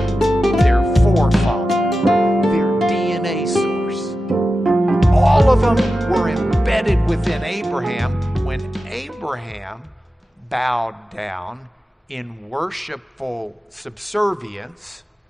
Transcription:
0.00 0.92 G1 loud
0.00 2.01 G3 medium
0.00 4.99 G3 medium
0.00 2.02 C4 medium
0.00 4.99 C4 medium
0.00 2.03 F4 medium
0.00 4.99 F4 medium
0.00 2.04 A4 medium
0.00 0.21 C5 loud
0.08 closed hi-hat soft
0.21 0.43 A4 medium
0.21 closed hi-hat medium
0.21 shaker medium
0.43 0.53 G4 medium
0.43 closed hi-hat soft
0.53 0.59 E4 medium
0.58 1.68 F4 loud
0.58 kick medium
0.58 closed hi-hat medium
0.58 shaker medium
0.95 1.47 A1 medium
0.95 kick medium
0.95 closed hi-hat medium
0.95 shaker medium
1.16 closed hi-hat medium
1.31 snare loud
1.31 closed hi-hat medium
1.31 shaker medium
1.69 1.92 F4 medium
1.69 closed hi-hat medium
1.69 shaker medium
1.92 2.06 G4 medium
1.92 closed hi-hat soft
2.03 4.23 G3 medium
2.03 4.24 C4 medium
2.03 2.43 F4 loud
2.07 4.25 F4 medium
2.07 4.26 A4 medium
2.43 2.80 A4 medium
2.81 3.55 F4 medium
3.55 4.62 G4 medium
4.30 4.88 G3 soft
4.30 5.04 C4 soft
4.30 4.64 F4 soft
4.30 5.05 A4 medium
4.66 4.88 F3 medium
4.66 4.89 F4 medium
4.88 5.03 G3 medium
4.88 5.03 G4 medium
5.03 6.84 G1 medium
5.03 5.35 F3 medium
5.03 5.37 F4 medium
5.03 kick medium
5.03 closed hi-hat medium
5.25 closed hi-hat soft
5.36 5.40 G#4 medium
5.40 5.62 A3 medium
5.40 5.63 A4 medium
5.40 kick medium
5.40 closed hi-hat medium
5.63 5.77 A#3 medium
5.63 5.78 A#4 medium
5.63 closed hi-hat soft
5.77 6.12 C4 medium
5.77 6.15 C5 medium
5.77 snare loud
5.77 closed hi-hat medium
6.01 closed hi-hat soft
6.14 6.51 F3 medium
6.14 6.36 A3 medium
6.14 6.67 C4 medium
6.14 6.37 A4 loud
6.14 closed hi-hat medium
6.36 6.51 G3 medium
6.36 6.51 G4 medium
6.36 closed hi-hat soft
6.51 7.59 F3 medium
6.51 7.60 F4 medium
6.51 kick medium
6.51 closed hi-hat medium
6.88 7.40 A1 medium
6.88 kick medium
6.88 closed hi-hat medium
7.09 closed hi-hat soft
7.24 snare medium
7.24 closed hi-hat medium
7.61 7.84 F3 medium
7.61 7.85 F4 medium
7.61 closed hi-hat medium
7.84 7.98 G#3 medium
7.84 8.38 G#4 medium
7.84 closed hi-hat soft
7.99 9.81 F#1 medium
7.99 8.52 E3 soft
7.99 8.52 G#3 soft
7.99 8.52 B3 medium
7.99 closed hi-hat medium
8.22 closed hi-hat soft
8.35 9.07 F#3 medium
8.35 9.06 F#4 medium
8.35 kick medium
8.35 closed hi-hat medium
8.59 closed hi-hat soft
8.73 snare medium
8.73 closed hi-hat medium
8.97 closed hi-hat soft
9.09 10.55 B3 medium
9.09 10.54 B4 medium
9.09 closed hi-hat medium
9.33 closed hi-hat soft
9.49 kick medium
9.49 closed hi-hat medium
9.84 10.17 E1 medium
9.84 kick medium
9.84 closed hi-hat medium
10.05 closed hi-hat soft
10.20 snare medium
10.20 closed hi-hat medium
10.58 kick medium
10.58 closed hi-hat medium
10.82 kick medium
10.82 closed hi-hat soft

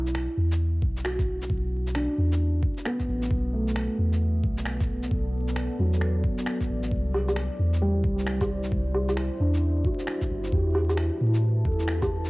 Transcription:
0.00 0.28 B1 loud
0.00 1.21 E4 medium
0.06 shaker medium
0.15 finger snap medium
0.37 0.84 E2 medium
0.52 shaker medium
0.82 1.49 B1 medium
0.82 kick medium
0.97 shaker medium
1.04 2.56 F#4 medium
1.04 finger snap loud
1.19 kick loud
1.19 shaker soft
1.42 shaker medium
1.50 2.08 B1 loud
1.50 kick loud
1.87 shaker medium
1.95 3.47 D4 medium
1.95 finger snap loud
2.18 2.62 E2 medium
2.32 shaker medium
2.63 kick loud
2.77 shaker medium
2.85 4.37 B3 medium
2.85 finger snap loud
3.00 kick medium
3.00 shaker soft
3.08 3.29 A1 medium
3.22 shaker medium
3.30 3.88 B1 loud
3.30 6.88 B3 medium
3.30 6.88 A4 medium
3.30 10.48 D5 medium
3.30 kick loud
3.53 5.05 A3 medium
3.68 shaker medium
3.76 finger snap loud
3.98 4.45 E2 medium
4.13 shaker medium
4.44 5.10 B1 medium
4.44 kick loud
4.58 shaker medium
4.65 finger snap loud
4.80 kick loud
4.80 shaker soft
5.03 shaker medium
5.11 5.69 B1 loud
5.11 kick loud
5.48 shaker medium
5.56 finger snap loud
5.79 6.23 E2 medium
5.79 7.10 F#3 soft
5.93 shaker medium
6.01 finger snap medium
6.24 kick loud
6.38 shaker medium
6.46 finger snap loud
6.61 kick medium
6.61 shaker soft
6.69 6.90 A1 medium
6.83 shaker medium
6.91 7.49 C2 loud
6.91 12.30 E4 medium
6.91 10.49 C5 medium
6.91 kick loud
7.14 low woodblock soft
7.28 low woodblock soft
7.28 shaker medium
7.36 finger snap loud
7.59 8.06 E2 medium
7.74 shaker medium
7.82 9.33 G3 medium
8.04 8.71 C2 medium
8.04 kick loud
8.19 shaker soft
8.27 finger snap loud
8.41 kick loud
8.41 low woodblock medium
8.41 shaker soft
8.64 shaker soft
8.72 9.30 C2 loud
8.72 kick loud
8.95 low woodblock soft
9.09 low woodblock soft
9.09 shaker medium
9.17 finger snap loud
9.40 9.84 E2 medium
9.40 10.72 D4 medium
9.54 shaker soft
9.85 10.71 F#4 medium
9.85 kick medium
9.99 shaker soft
10.07 finger snap loud
10.21 kick medium
10.21 shaker soft
10.31 10.52 G1 medium
10.44 shaker medium
10.52 11.10 E2 loud
10.52 12.04 G4 medium
10.52 12.30 B4 medium
10.52 12.30 A5 medium
10.52 kick loud
10.75 low woodblock medium
10.89 low woodblock medium
10.89 shaker medium
10.97 finger snap medium
11.21 11.67 A2 medium
11.34 shaker medium
11.65 12.30 E2 medium
11.65 12.30 A4 medium
11.65 kick medium
11.79 shaker medium
11.88 finger snap loud
12.02 kick medium
12.02 low woodblock medium
12.02 shaker soft
12.25 shaker medium

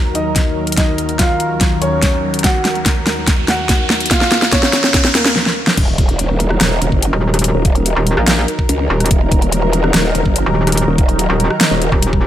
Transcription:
0.00 5.32 D#2 medium
0.00 5.32 D#3 medium
0.00 5.32 F#3 medium
0.00 5.32 A#4 medium
0.00 riser medium
0.15 0.69 D#4 medium
0.15 0.69 D#5 medium
0.15 closed hi-hat medium
0.36 kick loud
0.36 snare medium
0.36 closed hi-hat medium
0.67 closed hi-hat soft
0.72 closed hi-hat medium
0.77 1.09 D#4 medium
0.77 1.09 D#5 medium
0.77 kick medium
0.77 snare medium
0.77 closed hi-hat medium
0.98 closed hi-hat medium
1.09 closed hi-hat soft
1.19 1.73 F4 medium
1.19 1.73 F5 medium
1.19 kick medium
1.19 snare medium
1.19 closed hi-hat medium
1.40 closed hi-hat medium
1.61 kick loud
1.61 snare medium
1.61 closed hi-hat medium
1.82 2.36 C#4 medium
1.82 2.36 C#5 medium
1.82 closed hi-hat medium
2.02 kick loud
2.02 snare medium
2.02 closed hi-hat medium
2.34 closed hi-hat soft
2.39 closed hi-hat medium
2.44 2.75 F#4 medium
2.44 2.75 F#5 loud
2.44 kick loud
2.44 snare medium
2.44 closed hi-hat medium
2.65 snare medium
2.65 closed hi-hat medium
2.75 closed hi-hat soft
2.86 kick loud
2.86 snare medium
2.86 closed hi-hat medium
3.07 snare medium
3.07 closed hi-hat medium
3.27 kick loud
3.27 snare medium
3.27 closed hi-hat medium
3.48 4.03 F#4 medium
3.48 4.03 F#5 medium
3.48 snare medium
3.48 closed hi-hat medium
3.69 kick loud
3.69 snare medium
3.69 closed hi-hat medium
3.90 snare medium
4.00 closed hi-hat medium
4.06 closed hi-hat medium
4.11 4.42 F4 medium
4.11 4.42 F5 medium
4.11 kick loud
4.11 snare medium
4.11 closed hi-hat medium
4.21 snare medium
4.32 snare medium
4.32 closed hi-hat soft
4.42 snare medium
4.42 closed hi-hat soft
4.52 5.07 C#4 medium
4.52 5.07 C#5 medium
4.52 kick medium
4.52 snare medium
4.52 closed hi-hat medium
4.63 snare medium
4.73 snare loud
4.73 closed hi-hat medium
4.84 snare medium
4.94 kick loud
4.94 snare loud
4.94 closed hi-hat medium
5.05 snare medium
5.15 5.36 A#3 medium
5.15 5.36 A#4 loud
5.15 snare loud
5.15 closed hi-hat medium
5.25 snare loud
5.36 snare medium
5.46 snare medium
5.67 snare medium
5.77 6.59 D#1 medium
5.77 12.26 D#3 medium
5.77 12.26 F#3 medium
5.77 12.26 D#4 medium
5.77 12.26 A#4 medium
5.77 kick loud
5.77 closed hi-hat medium
5.77 crash loud
5.77 impact medium
5.98 kick loud
5.98 closed hi-hat medium
6.09 closed hi-hat soft
6.19 closed hi-hat medium
6.40 closed hi-hat medium
6.50 cross-stick medium
6.61 6.80 D#1 loud
6.61 cross-stick medium
6.61 snare loud
6.61 closed hi-hat medium
6.82 6.90 D#1 loud
6.82 closed hi-hat medium
6.92 7.11 F#1 medium
6.92 kick medium
7.02 closed hi-hat medium
7.13 7.53 D#1 loud
7.34 cross-stick medium
7.34 closed hi-hat medium
7.39 closed hi-hat medium
7.44 closed hi-hat medium
7.55 7.95 D#1 loud
7.65 kick loud
7.65 closed hi-hat medium
7.75 closed hi-hat soft
7.86 closed hi-hat medium
7.96 8.15 D#1 loud
8.07 closed hi-hat medium
8.17 8.47 A#1 loud
8.17 cross-stick medium
8.27 snare loud
8.27 closed hi-hat medium
8.48 closed hi-hat medium
8.59 kick medium
8.69 8.88 C#2 loud
8.69 closed hi-hat medium
8.90 9.09 D#1 loud
9.00 cross-stick medium
9.00 closed hi-hat medium
9.06 closed hi-hat medium
9.11 9.92 D#1 loud
9.11 kick loud
9.11 closed hi-hat medium
9.32 kick loud
9.32 closed hi-hat medium
9.42 closed hi-hat soft
9.52 closed hi-hat medium
9.73 closed hi-hat medium
9.84 cross-stick medium
9.94 10.13 D#1 loud
9.94 cross-stick medium
9.94 snare loud
9.94 closed hi-hat medium
10.15 10.24 D#1 loud
10.15 closed hi-hat medium
10.25 10.45 F#1 medium
10.25 kick medium
10.36 closed hi-hat medium
10.46 10.86 D#1 loud
10.67 cross-stick medium
10.67 closed hi-hat medium
10.72 closed hi-hat medium
10.77 closed hi-hat medium
10.88 11.28 D#1 loud
10.98 kick loud
10.98 closed hi-hat medium
11.09 closed hi-hat soft
11.19 closed hi-hat medium
11.30 11.49 D#1 loud
11.40 closed hi-hat medium
11.50 cross-stick medium
11.61 snare loud
11.61 closed hi-hat medium
11.71 11.90 D#1 loud
11.82 closed hi-hat medium
11.92 12.26 D#1 loud
11.92 kick medium
12.02 closed hi-hat medium
12.13 kick medium

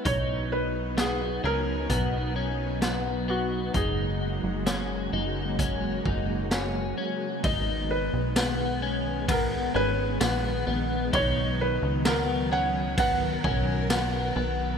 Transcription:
0.05 1.40 B1 loud
0.05 7.40 F#3 medium
0.05 3.71 B3 medium
0.05 0.97 D#4 medium
0.05 3.71 D#4 medium
0.05 0.53 C#5 medium
0.05 kick loud
0.05 closed hi-hat medium
0.52 0.95 B4 medium
0.98 1.43 B3 medium
0.98 1.46 G#4 medium
0.98 snare medium
0.98 closed hi-hat medium
1.44 1.88 C#2 medium
1.44 1.90 C#4 medium
1.44 3.35 A#4 loud
1.90 3.71 B1 loud
1.90 2.36 B3 medium
1.90 kick medium
1.90 closed hi-hat medium
2.36 2.82 C#4 medium
2.82 3.27 B3 medium
2.82 snare medium
2.82 closed hi-hat medium
3.28 3.74 B3 medium
3.28 3.72 F#4 medium
3.74 4.40 F#1 loud
3.74 7.40 C#3 medium
3.74 7.40 G#3 medium
3.74 7.40 A#3 medium
3.74 4.66 D#4 medium
3.74 7.40 F#4 medium
3.74 6.48 G#4 medium
3.74 kick loud
3.74 closed hi-hat medium
4.43 5.09 F#1 medium
4.66 5.13 C#4 medium
4.66 snare loud
4.66 closed hi-hat medium
5.13 6.01 F#1 medium
5.13 5.59 D#4 medium
5.59 6.05 C#4 medium
5.59 kick medium
5.59 closed hi-hat medium
6.05 6.94 F#1 medium
6.05 6.51 D#4 medium
6.05 kick medium
6.51 6.96 C#4 medium
6.51 snare loud
6.51 closed hi-hat medium
6.98 7.44 C#4 medium
7.44 8.10 G#1 loud
7.44 14.77 D#3 medium
7.44 11.09 G#3 medium
7.44 12.94 B3 medium
7.44 8.36 D#4 medium
7.44 7.92 D#5 medium
7.44 kick loud
7.44 ride medium
7.91 9.33 B4 medium
8.13 9.71 B1 medium
8.36 8.82 B3 medium
8.36 snare medium
8.36 ride medium
8.36 tambourine medium
8.82 9.28 C#4 medium
9.28 9.74 B3 medium
9.28 9.77 A#4 medium
9.28 kick loud
9.28 ride medium
9.74 10.19 G#1 loud
9.74 10.20 C#4 medium
9.74 11.18 B4 loud
10.21 10.65 A#1 medium
10.21 10.66 B3 medium
10.21 snare loud
10.21 ride medium
10.21 tambourine medium
10.67 11.11 A#1 medium
10.67 11.13 B3 medium
11.13 11.79 B1 loud
11.13 14.77 F#3 medium
11.13 12.05 D#4 medium
11.13 11.57 C#5 loud
11.13 kick loud
11.13 ride medium
11.61 12.03 B4 medium
11.82 13.40 C#2 medium
12.05 12.51 B3 medium
12.05 12.53 A#4 medium
12.05 snare loud
12.05 ride medium
12.05 tambourine medium
12.52 12.97 C#4 medium
12.52 12.98 F#5 loud
12.98 13.44 B3 medium
12.98 14.77 A#4 medium
12.98 14.33 F#5 medium
12.98 kick loud
12.98 ride medium
13.44 14.32 B1 loud
13.44 13.90 C#4 medium
13.44 kick loud
13.90 14.35 B3 medium
13.90 snare loud
13.90 ride medium
13.90 tambourine medium
14.36 14.77 B1 loud
14.36 14.77 B3 medium

